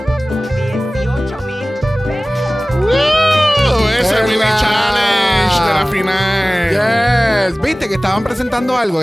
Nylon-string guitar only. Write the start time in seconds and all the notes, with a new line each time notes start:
0.30 A3 D4 F4 A4
0.73 A3 D4 F4 A4
1.17 G3 C4 E4 G4
1.61 G3 C4 E4 G4
2.05 G3 B3 D4 G4
2.48 G3 B3 D4 G4
2.91 G3 C4 E4 G4
3.34 G3 C4 E4 G4
3.78 G3 C4 E4 G4
4.21 G3 C4 E4 G4
4.64 G3 B3 D4 G4
5.09 G3 B3 D4 G4
5.53 G3 B3 D4 G4
5.97 G3 B3 D4 G4
6.41 G3 C4 E4 G4
6.85 G3 C4 E4 G4
7.27 G3 C4 E4 G4
7.71 G3 C4 E4 G4
8.15 G3 B3 D4 G4
8.57 G3 B3 D4 G4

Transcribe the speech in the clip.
18 mil pesos. ¡Woo! Ese es el mini challenge de la final. Yes. ¿Viste que estaban presentando algo?